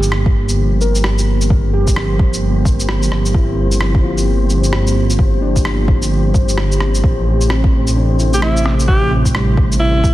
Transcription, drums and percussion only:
0.03 shaker
0.12 cross-stick
0.26 kick
0.49 shaker
0.81 shaker
0.95 shaker
1.04 cross-stick
1.18 shaker
1.41 shaker
1.50 kick
1.87 kick, shaker
1.96 cross-stick
2.19 kick
2.34 shaker
2.65 kick, shaker
2.80 shaker
2.89 cross-stick
3.03 shaker
3.12 cross-stick
3.26 shaker
3.34 kick
3.72 shaker
3.81 cross-stick
3.95 kick
4.18 shaker
4.50 shaker
4.64 shaker
4.73 cross-stick
4.87 shaker
5.10 shaker
5.19 kick
5.56 kick, shaker
5.65 cross-stick
5.88 kick
6.02 shaker
6.34 kick, shaker
6.49 shaker
6.58 cross-stick
6.72 shaker
6.80 cross-stick
6.95 shaker
7.04 kick
7.41 shaker
7.50 cross-stick
7.64 kick
7.87 shaker
8.19 shaker
8.34 shaker
8.42 cross-stick
8.57 shaker
8.66 cross-stick
8.80 shaker
8.88 kick
9.25 kick, shaker
9.35 cross-stick
9.57 kick
9.72 shaker
10.04 kick, shaker

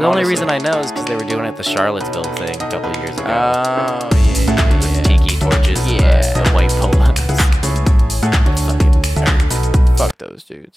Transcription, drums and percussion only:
0.13 closed hi-hat
0.26 closed hi-hat
0.36 closed hi-hat
0.49 finger snap
0.60 closed hi-hat
0.66 closed hi-hat
0.73 closed hi-hat
0.83 closed hi-hat
1.07 finger snap
1.20 closed hi-hat
1.30 closed hi-hat
1.66 closed hi-hat
1.77 closed hi-hat
2.01 closed hi-hat
2.13 closed hi-hat
2.24 closed hi-hat
2.37 finger snap
2.47 closed hi-hat
2.54 closed hi-hat
2.60 closed hi-hat
2.71 closed hi-hat
2.94 finger snap, closed hi-hat
3.07 closed hi-hat
3.18 closed hi-hat
3.54 closed hi-hat
3.65 closed hi-hat
3.88 closed hi-hat
4.01 closed hi-hat
4.11 kick, closed hi-hat, crash, shaker
4.24 closed hi-hat
4.35 open hi-hat, shaker
4.48 closed hi-hat, shaker
4.58 kick, clap, closed hi-hat, shaker
4.71 closed hi-hat
4.82 open hi-hat, shaker
4.95 closed hi-hat, shaker
5.05 kick, closed hi-hat, shaker
5.18 closed hi-hat
5.29 finger snap, open hi-hat, shaker
5.41 closed hi-hat, shaker
5.52 kick, clap, closed hi-hat, shaker
5.65 finger snap, closed hi-hat, shaker
5.76 open hi-hat, shaker
5.88 closed hi-hat, shaker
5.99 kick, closed hi-hat, shaker
6.12 closed hi-hat
6.22 open hi-hat, shaker
6.35 closed hi-hat, shaker
6.46 kick, clap, closed hi-hat, shaker
6.59 closed hi-hat
6.69 open hi-hat, shaker
6.82 closed hi-hat, shaker
6.93 kick, closed hi-hat, shaker
7.06 closed hi-hat
7.16 finger snap, open hi-hat, shaker
7.29 closed hi-hat, shaker
7.39 kick, clap, closed hi-hat, shaker
7.52 finger snap, closed hi-hat, shaker
7.63 open hi-hat, shaker
7.76 closed hi-hat, shaker
7.86 kick, closed hi-hat, shaker
7.99 closed hi-hat
8.10 open hi-hat, shaker
8.23 closed hi-hat, shaker
8.33 kick, clap, closed hi-hat, shaker
8.46 closed hi-hat
8.57 open hi-hat, shaker
8.70 closed hi-hat, shaker
8.80 kick, closed hi-hat, shaker
8.93 closed hi-hat
9.04 finger snap, open hi-hat, shaker
9.16 closed hi-hat, shaker
9.27 kick, clap, closed hi-hat, shaker
9.40 finger snap, closed hi-hat, shaker
9.51 open hi-hat, shaker
9.63 closed hi-hat, shaker
9.74 kick, closed hi-hat, shaker
9.87 closed hi-hat
9.97 open hi-hat, shaker

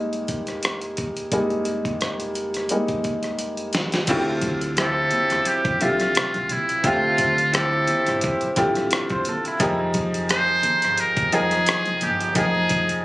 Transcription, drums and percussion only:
0.13 closed hi-hat
0.28 kick, closed hi-hat
0.47 cross-stick, closed hi-hat
0.63 cross-stick, closed hi-hat
0.81 closed hi-hat
0.97 kick, closed hi-hat
1.17 closed hi-hat
1.32 kick, closed hi-hat
1.50 closed hi-hat
1.65 closed hi-hat
1.85 kick, closed hi-hat
2.01 cross-stick, closed hi-hat
2.20 closed hi-hat
2.35 closed hi-hat
2.54 cross-stick, closed hi-hat
2.69 closed hi-hat
2.88 kick, closed hi-hat
3.04 kick, closed hi-hat
3.23 cross-stick, closed hi-hat
3.39 closed hi-hat
3.57 closed hi-hat
3.73 snare, closed hi-hat
3.92 snare, closed hi-hat
4.07 kick, closed hi-hat, crash, muted conga, low conga
4.41 kick, closed hi-hat, high conga
4.61 closed hi-hat
4.77 cross-stick, closed hi-hat, high conga
5.11 closed hi-hat, low conga
5.30 cross-stick, closed hi-hat
5.45 closed hi-hat, muted conga
5.65 kick, closed hi-hat
5.81 closed hi-hat, high conga
6.00 cross-stick, closed hi-hat, high conga
6.15 cross-stick, closed hi-hat
6.34 closed hi-hat, high conga
6.49 closed hi-hat, low conga
6.69 closed hi-hat
6.84 kick, closed hi-hat, low conga
7.03 muted conga
7.17 kick, closed hi-hat, high conga
7.38 closed hi-hat
7.54 cross-stick, closed hi-hat, high conga
7.73 muted conga
7.87 closed hi-hat, low conga
8.06 cross-stick, closed hi-hat
8.21 kick, closed hi-hat, muted conga
8.41 closed hi-hat, muted conga
8.56 kick, closed hi-hat, high conga
8.75 cross-stick, closed hi-hat, high conga
8.91 cross-stick, closed hi-hat, muted conga
9.10 kick, closed hi-hat, high conga
9.25 closed hi-hat, low conga
9.45 closed hi-hat
9.60 kick, closed hi-hat, low conga
9.79 muted conga
9.93 kick, closed hi-hat, high conga
10.14 closed hi-hat
10.29 cross-stick, closed hi-hat, high conga
10.48 muted conga
10.63 closed hi-hat, low conga
10.82 cross-stick, closed hi-hat
10.97 closed hi-hat, muted conga
11.17 kick, closed hi-hat
11.32 closed hi-hat, high conga
11.51 cross-stick, closed hi-hat, high conga
11.66 cross-stick, closed hi-hat
11.85 closed hi-hat, muted conga, high conga
12.01 closed hi-hat, low conga
12.21 closed hi-hat
12.35 kick, closed hi-hat, low conga
12.55 muted conga
12.68 kick, closed hi-hat, high conga
12.89 closed hi-hat

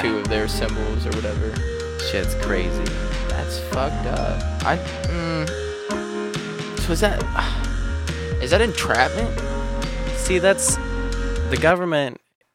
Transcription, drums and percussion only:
0.25 kick, ride
0.69 ride
1.12 snare, ride
1.36 kick
1.56 kick, ride
1.80 ride
1.99 ride
2.24 ride
2.43 ride
2.86 snare, ride
3.12 snare
3.30 ride
3.73 kick, ride
4.16 ride
4.40 ride
4.60 snare, ride
4.85 snare
5.04 kick, ride
5.47 ride
5.91 ride
6.34 snare, ride
6.59 snare
6.77 snare, ride
7.21 kick, ride
7.64 ride
8.07 snare, ride
8.32 kick
8.51 kick, ride
8.75 ride
8.95 ride
9.19 ride
9.38 ride
9.82 snare, ride
10.07 snare
10.25 ride
10.69 kick, ride
11.12 ride
11.36 ride
11.56 snare, ride

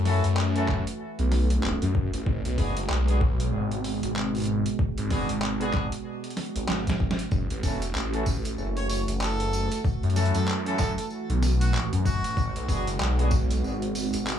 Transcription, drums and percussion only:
0.05 snare, open hi-hat
0.24 closed hi-hat
0.37 clap
0.56 closed hi-hat
0.68 kick, clap, snare
0.87 closed hi-hat
1.19 closed hi-hat
1.32 snare, open hi-hat
1.50 closed hi-hat
1.63 clap
1.82 closed hi-hat
1.95 kick
2.13 closed hi-hat
2.26 kick
2.45 closed hi-hat
2.58 kick, open hi-hat
2.77 closed hi-hat
2.90 clap
3.08 closed hi-hat
3.21 kick
3.40 closed hi-hat
3.71 closed hi-hat
3.84 open hi-hat
4.03 closed hi-hat
4.16 clap
4.35 closed hi-hat
4.37 closed hi-hat
4.38 closed hi-hat
4.40 closed hi-hat
4.42 closed hi-hat
4.44 closed hi-hat
4.45 closed hi-hat
4.66 closed hi-hat
4.79 kick
4.98 closed hi-hat
5.10 kick, snare, open hi-hat
5.29 closed hi-hat
5.42 clap
5.61 closed hi-hat
5.74 kick, clap, snare
5.92 closed hi-hat
6.24 closed hi-hat
6.30 closed hi-hat
6.37 snare, closed hi-hat, open hi-hat
6.46 closed hi-hat
6.56 closed hi-hat
6.69 snare, clap
6.87 kick, snare, closed hi-hat
7.00 kick
7.11 snare
7.19 closed hi-hat
7.31 kick, tambourine
7.50 closed hi-hat
7.63 kick, open hi-hat, tambourine
7.82 closed hi-hat, tambourine
7.95 clap, tambourine
8.14 closed hi-hat
8.26 kick, tambourine
8.45 closed hi-hat, tambourine
8.58 tambourine
8.77 closed hi-hat
8.89 open hi-hat, tambourine
9.08 closed hi-hat, tambourine
9.21 clap, tambourine
9.40 closed hi-hat
9.53 tambourine
9.71 closed hi-hat, tambourine
9.85 kick, tambourine
10.03 closed hi-hat
10.10 closed hi-hat
10.16 snare, closed hi-hat, open hi-hat, tambourine
10.26 closed hi-hat
10.34 closed hi-hat, tambourine
10.48 clap, tambourine
10.66 closed hi-hat
10.79 kick, clap, snare, tambourine
10.98 closed hi-hat, tambourine
11.10 tambourine
11.30 closed hi-hat
11.43 snare, open hi-hat, tambourine
11.61 closed hi-hat, tambourine
11.74 clap, tambourine
11.93 closed hi-hat
12.05 kick, tambourine
12.24 closed hi-hat, tambourine
12.37 kick, tambourine
12.56 closed hi-hat
12.69 kick, open hi-hat, tambourine
12.87 closed hi-hat, tambourine
13.00 clap, tambourine
13.19 closed hi-hat
13.31 kick, tambourine
13.50 closed hi-hat, tambourine
13.64 tambourine
13.82 closed hi-hat
13.95 open hi-hat, tambourine
14.13 closed hi-hat, tambourine
14.27 clap, tambourine

